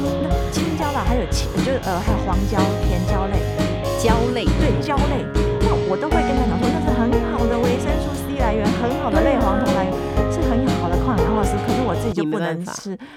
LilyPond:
<<
  \new Staff \with { instrumentName = "Upright piano" } { \time 4/4 \key des \major \tempo 4 = 119 <f' des''>8 <aes' f''>4 <c'' aes''>8 <des'' aes''>4. r8 | <ees' c''>4 <aes' ees''>4 <aes' ees''>4 <aes' ees''>8 <f' des''>8 | <des aes>8 r16 <des aes>16 <des aes>8 r16 <des aes>8 r16 <des aes>8 <des aes>8 r8 | <bes aes' ges''>8 <bes aes' aes''>8 <bes aes' ges''>8 <bes aes' ees''>8 <bes aes' bes'>8 <bes aes' des''>8 <bes aes' aes''>8 <des' f' ees''>8~ |
<des' f' ees''>16 r16 <des' f' ees''>8 <des' f' des''>8 <des' f' f''>8 <des' f' ees''>8 <des' f' ees''>8 <des' f' des''>8 <des' f' aes'>8 | <c' aes' ees''>8 <c' aes' c''>8 <c' aes' f''>8 <c' aes' c''>8 <c' aes' bes'>8 <c' aes' ges''>8 <c' aes' ges''>8 <c' aes' ees''>8 | }
  \new Staff \with { instrumentName = "Upright piano" } { \clef bass \time 4/4 \key des \major <ees f des'>4 r2. | <ees aes c'>8 r2 <ees aes c'>8 r4 | r1 | r1 |
r1 | aes,4. r2 r8 | }
  \new Staff \with { instrumentName = "Overdriven electric guitar" } { \time 4/4 \key des \major <f, ees f aes aes' des''>8 <ees aes aes' des''>8 <f, ees f aes aes' des''>8 <ees aes aes' des''>8 <ees aes aes' des''>4 <f, ees f aes aes' des''>8 <ees aes aes' des''>8 | <aes c' ees' c''>8 <c' ees' c''>8 <aes c' ees' c''>8 <c' ees' c''>8 <aes c' ees' c''>4 <aes c' ees' c''>8 <c' ees' c''>8 | <bes, aes des' f' bes'>8 r16 <des' f' bes'>16 <bes, aes des' f' bes'>8 r16 <des' f' bes'>8 r16 <aes des' f' bes'>8 <bes, aes des' f' bes'>8 r8 | <ges aes des' ges' bes'>4 <ges aes des' ges' bes'>8 <des' ges' bes'>8 <aes des' ges' bes'>8 <des' ges' bes'>8 <ges aes des' ges' bes'>8 <f, ees aes des' ees' aes'>8~ |
<f, ees aes des' ees' aes'>4 <f, ees aes des' ees' aes'>8 <aes des' ees' aes'>8 <aes des' ees' aes'>8 <aes des' ees' aes'>8 <f, ees aes des' ees' aes'>4 | <aes, ees aes c' ees' aes'>4 <aes, ees aes c' ees' aes'>8 <aes c' ees' aes'>8 <aes c' ees' aes'>8 <aes c' ees' aes'>8 <aes, ees aes c' ees' aes'>4 | }
  \new Staff \with { instrumentName = "Fingered electric bass" } { \clef bass \time 4/4 \key des \major f,,8 r16 f,,16 f,,8 f,,8. r16 f,,8 f,,8 f,,8 | aes,,8 r16 aes,,16 aes,,8 bes,,8. r16 aes,,8 aes,,8 aes,,8 | bes,,8 r16 bes,,16 bes,,8 r16 bes,,8 r16 bes,,8 bes,,8 r8 | ges,,8 r16 ges,,16 ges,,8 aes,,8. r16 ges,,8 ges,,8 f,,8~ |
f,,8 r16 f,,16 f,,8 f,,8. r16 f,,8 f,,8 f,,8 | aes,,8 r16 aes,,16 aes,,8 bes,,8. r16 aes,,8 aes,,8 aes,,8 | }
  \new DrumStaff \with { instrumentName = "Drums" } \drummode { \time 4/4 <hho hhp>8 <hho hhp bd>8 <hho hhp sn>8 <hho hhp>8 <hho hhp bd>8 <hho hhp bd>8 <hho hhp sn>8 <hho hhp>8 | <hho hhp bd>8 <hho hhp bd>8 <hho hhp sn>8 <hho hhp bd>8 <hho hhp bd>8 <hho hhp bd>8 <hho hhp sn>8 <hho hhp>8 | <cymc bd sn>8. <bd sn>16 <bd sn>8. <bd sn>16 r8 <bd sn>8 <cymc bd sn>4 | <cymc bd>8 <hh bd>8 <hh sn>8 <hh bd>8 <hh bd>8 <hh bd>16 sn16 <hh sn>8 <hho bd>8 |
hh8 <hh bd>8 <hh sn>8 hh8 <hh bd>8 <hh bd>8 <hh sn>8 hho8 | <hh bd>8 <hh bd>8 <hh sn>8 <hh bd>8 <hh bd>8 <hh bd>16 sn16 <hh sn>8 hho8 | }
>>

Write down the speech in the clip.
那青椒啦，还有茄，就呃，还有黄椒、甜椒类、椒类的，对，椒类。那我都会跟人家讲说，那是很好的维生素 C 来源，很好的类黄酮来源，是很好的抗氧化食物。可是我自己就不能吃，